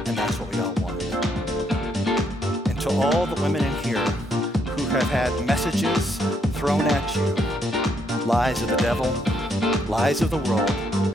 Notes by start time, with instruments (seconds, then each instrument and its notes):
0.06 analog synth bass A#2, open hi-hat, tambourine, shaker
0.17 analog synth bass A#1, analog polysynth A#3 D4 F4 G4 A#4, clean electric guitar D4 G4 A#4, closed hi-hat, tambourine, high conga, shaker
0.29 analog synth bass A#1, kick, clap, closed hi-hat, shaker
0.40 muted clean electric guitar stroke, closed hi-hat, tambourine, high conga, shaker
0.52 analog synth bass A#2, analog polysynth A#3 D4 F4 G4 A#4, open hi-hat, tambourine, shaker
0.64 muted clean electric guitar stroke, closed hi-hat, tambourine, shaker
0.76 analog synth bass D2, kick, closed hi-hat, tambourine, shaker
0.88 analog synth bass D1, analog polysynth C4 D4 F4 A4 C5, muted clean electric guitar stroke, closed hi-hat, tambourine, low conga, shaker
0.99 analog synth bass D1, muted clean electric guitar stroke, open hi-hat, tambourine, shaker
1.12 analog synth bass D2, analog polysynth C4 D4 F4 A4 C5, closed hi-hat, tambourine, high conga, shaker
1.23 analog synth bass D2, clean electric guitar D4 F4 C5, kick, clap, closed hi-hat, shaker
1.36 kick, closed hi-hat, tambourine, shaker
1.47 analog synth bass D1, analog polysynth C4 D4 F4 A4 C5, open hi-hat, tambourine, shaker
1.58 muted clean electric guitar stroke, closed hi-hat, tambourine, shaker
1.70 analog synth bass G1, clean electric guitar A#3 F4 A4, analog polysynth A#3 D4 F4 G4 A4, kick, closed hi-hat, tambourine, shaker
1.83 closed hi-hat, tambourine, shaker
1.94 analog synth bass G2, open hi-hat, tambourine, high conga, shaker
2.06 analog synth bass G1, clean electric guitar A#3 F4 A4, analog polysynth A#3 D4 F4 G4 A4, closed hi-hat, tambourine, high conga, shaker
2.18 analog synth bass G1, kick, clap, closed hi-hat, shaker
2.30 muted clean electric guitar stroke, closed hi-hat, tambourine, high conga, shaker
2.42 analog synth bass G2, analog polysynth A#3 D4 F4 G4 A4, open hi-hat, tambourine, shaker
2.53 muted clean electric guitar stroke, closed hi-hat, tambourine, shaker
2.65 analog synth bass G1, kick, closed hi-hat, tambourine, shaker
2.77 analog polysynth A#3 D4 F4 G4 A4, muted clean electric guitar stroke, closed hi-hat, tambourine, low conga, shaker
2.88 analog synth bass G2, muted clean electric guitar stroke, open hi-hat, tambourine, shaker
3.01 analog synth bass G1, analog polysynth A#3 D4 F4 G4 A4, closed hi-hat, tambourine, shaker
3.12 analog synth bass G1, clean electric guitar A#3 F4 A4, kick, clap, closed hi-hat, shaker
3.25 closed hi-hat, tambourine, shaker
3.36 analog synth bass G2, analog polysynth A#3 D4 F4 G4 A4, open hi-hat, tambourine, shaker
3.48 muted clean electric guitar stroke, closed hi-hat, tambourine, shaker
3.59 analog synth bass A#1, analog polysynth A#3 D4 F4 G4 A#4, clean electric guitar D4 G4 A#4, kick, closed hi-hat, tambourine, shaker
3.72 analog synth bass A#2, closed hi-hat, tambourine, shaker
3.83 analog synth bass A#2, open hi-hat, tambourine, shaker
3.95 analog synth bass A#1, analog polysynth A#3 D4 F4 G4 A#4, clean electric guitar D4 G4 A4, closed hi-hat, tambourine, high conga, shaker
4.07 analog synth bass A#1, kick, clap, closed hi-hat, tambourine, shaker
4.19 muted clean electric guitar stroke, closed hi-hat, tambourine, high conga, shaker
4.31 analog synth bass A#2, analog polysynth A#3 D4 F4 G4 A#4, open hi-hat, tambourine, shaker
4.42 muted clean electric guitar stroke, closed hi-hat, tambourine, shaker
4.54 analog synth bass D2, kick, closed hi-hat, tambourine, shaker
4.66 analog synth bass D1, analog polysynth C4 D4 F4 A4 C5, muted clean electric guitar stroke, closed hi-hat, tambourine, low conga, shaker
4.77 analog synth bass D1, muted clean electric guitar stroke, open hi-hat, tambourine, shaker
4.90 analog synth bass D2, analog polysynth C4 D4 F4 A4 C5, closed hi-hat, tambourine, high conga, shaker
5.01 analog synth bass D2, clean electric guitar D4 F4 C5, kick, clap, closed hi-hat, shaker
5.14 kick, closed hi-hat, tambourine, shaker
5.25 analog synth bass D1, analog polysynth C4 D4 F4 A4 C5, open hi-hat, tambourine, shaker
5.37 muted clean electric guitar stroke, closed hi-hat, tambourine, shaker
5.48 analog synth bass G1, clean electric guitar A#3 F4 A4, analog polysynth A#3 D4 F4 G4 A4, kick, closed hi-hat, tambourine, shaker
5.61 closed hi-hat, tambourine, shaker
5.73 analog synth bass G2, open hi-hat, tambourine, high conga, shaker
5.84 analog synth bass G1, clean electric guitar A#3 F4 A4, analog polysynth A#3 D4 F4 G4 A4, closed hi-hat, tambourine, high conga, shaker
5.96 analog synth bass G1, kick, clap, closed hi-hat, tambourine, shaker
6.07 muted clean electric guitar stroke, closed hi-hat, tambourine, high conga, shaker
6.19 analog synth bass G2, analog polysynth A#3 D4 F4 G4 A4, open hi-hat, tambourine, shaker
6.31 muted clean electric guitar stroke, closed hi-hat, tambourine, shaker
6.43 analog synth bass G1, kick, closed hi-hat, tambourine, shaker
6.54 analog polysynth A#3 D4 F4 G4 A4, muted clean electric guitar stroke, closed hi-hat, tambourine, low conga, shaker
6.66 analog synth bass G2, muted clean electric guitar stroke, open hi-hat, tambourine, shaker
6.79 analog synth bass G1, analog polysynth A#3 D4 F4 G4 A5, closed hi-hat, tambourine, shaker
6.90 analog synth bass G1, clean electric guitar A#3 F4 A4, kick, clap, closed hi-hat, shaker
7.02 closed hi-hat, tambourine, shaker
7.14 analog synth bass G2, analog polysynth A#3 D4 F4 G4 A4, open hi-hat, tambourine, shaker
7.25 muted clean electric guitar stroke, closed hi-hat, tambourine, shaker
7.37 analog synth bass A#1, analog polysynth A#3 D4 F4 G4 A#4, clean electric guitar D4 G4 A#4, kick, closed hi-hat, tambourine, shaker
7.50 analog synth bass A#2, closed hi-hat, shaker
7.62 analog synth bass A#2, open hi-hat, tambourine, shaker
7.73 analog synth bass A#1, analog polysynth A#3 D4 F4 G4 A#4, clean electric guitar D4 G4 A#4, closed hi-hat, tambourine, high conga, shaker
7.85 analog synth bass A#1, kick, clap, closed hi-hat, tambourine, shaker
7.96 muted clean electric guitar stroke, closed hi-hat, tambourine, high conga, shaker
8.09 analog synth bass A#2, analog polysynth A#3 D4 F4 G4 A#4, open hi-hat, tambourine, shaker
8.20 muted clean electric guitar stroke, closed hi-hat, tambourine, shaker
8.32 analog synth bass D2, kick, closed hi-hat, tambourine, shaker
8.44 analog synth bass D1, analog polysynth C4 D4 F4 A4 C5, muted clean electric guitar stroke, closed hi-hat, tambourine, low conga, shaker
8.55 analog synth bass D1, muted clean electric guitar stroke, open hi-hat, tambourine, shaker
8.68 analog synth bass D2, analog polysynth C4 D4 F4 A4 C5, closed hi-hat, tambourine, high conga, shaker
8.79 analog synth bass D2, clean electric guitar D4 F4 C5, kick, clap, closed hi-hat, shaker
8.91 kick, closed hi-hat, tambourine, shaker
9.03 analog synth bass D1, analog polysynth C4 D4 F4 A4 C5, open hi-hat, tambourine, shaker
9.15 muted clean electric guitar stroke, closed hi-hat, tambourine, shaker
9.26 analog synth bass G1, clean electric guitar A#3 F4 A4, analog polysynth A#3 D4 F4 G4 A4, kick, closed hi-hat, tambourine, shaker
9.39 closed hi-hat, shaker
9.50 analog synth bass G2, open hi-hat, tambourine, high conga, shaker
9.62 analog synth bass G1, clean electric guitar A#3 F4 A4, analog polysynth A#3 D4 F4 G4 A4, closed hi-hat, tambourine, high conga, shaker
9.74 analog synth bass G1, kick, clap, closed hi-hat, tambourine, shaker
9.85 muted clean electric guitar stroke, closed hi-hat, tambourine, high conga, shaker
9.97 analog synth bass G2, analog polysynth A#3 D4 F4 G4 A4, open hi-hat, tambourine, shaker
10.09 muted clean electric guitar stroke, closed hi-hat, tambourine, shaker
10.21 analog synth bass G1, kick, closed hi-hat, tambourine, shaker
10.33 analog polysynth A#3 D4 F4 G4 A4, muted clean electric guitar stroke, closed hi-hat, tambourine, low conga, shaker
10.44 analog synth bass G2, muted clean electric guitar stroke, open hi-hat, tambourine, shaker
10.57 analog synth bass G1, analog polysynth A#3 D4 F4 G4 A4, closed hi-hat, tambourine, shaker
10.68 analog synth bass G1, clean electric guitar A#3 F4 A4, kick, clap, closed hi-hat, tambourine, shaker
10.81 closed hi-hat, tambourine, shaker
10.92 analog synth bass G2, analog polysynth A#3 D4 F4 G4 A4, open hi-hat, tambourine, shaker
11.04 muted clean electric guitar stroke, closed hi-hat, tambourine, shaker